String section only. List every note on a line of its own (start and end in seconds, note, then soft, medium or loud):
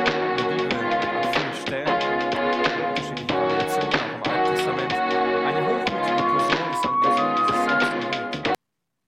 0.00 0.65 D#3 loud
0.00 0.65 F#3 medium
0.00 0.65 A#3 loud
0.00 0.65 C#4 medium
0.00 0.66 F#4 loud
0.70 1.62 D#3 loud
0.70 1.62 G#3 medium
0.70 1.62 B3 medium
0.70 1.62 C#4 medium
0.70 1.63 F4 loud
1.85 2.28 D#3 medium
1.85 2.28 G#3 medium
1.85 2.29 B3 medium
1.85 2.29 C#4 medium
1.85 2.29 F4 loud
2.33 3.09 D#3 medium
2.33 3.09 G#3 medium
2.33 3.10 B3 loud
2.33 3.10 C#4 medium
2.33 3.10 F4 loud
3.29 4.06 D#3 loud
3.29 4.06 F#3 medium
3.29 4.06 A#3 medium
3.29 4.06 C#4 medium
3.29 4.06 F#4 loud
4.27 4.87 D#3 loud
4.27 4.87 F#3 loud
4.27 4.87 A#3 medium
4.27 4.88 C#4 medium
4.27 4.88 F#4 loud
4.90 5.81 D#3 loud
4.90 5.81 F#3 medium
4.90 5.81 A#3 loud
4.90 5.82 C#4 medium
4.90 5.82 F#4 loud
5.86 6.78 D#3 loud
5.86 6.78 G#3 loud
5.86 6.78 B3 medium
5.86 6.79 C#4 medium
5.86 6.79 F4 loud
7.02 7.44 D#3 loud
7.02 7.45 G#3 medium
7.02 7.45 B3 medium
7.02 7.45 C#4 medium
7.02 7.45 F4 loud
7.49 8.25 D#3 loud
7.49 8.26 G#3 loud
7.49 8.26 B3 loud
7.49 8.26 C#4 medium
7.49 8.26 F4 loud
8.45 8.55 D#3 loud
8.45 8.55 F#3 medium
8.45 8.55 A#3 medium
8.45 8.55 C#4 medium
8.45 8.55 F#4 loud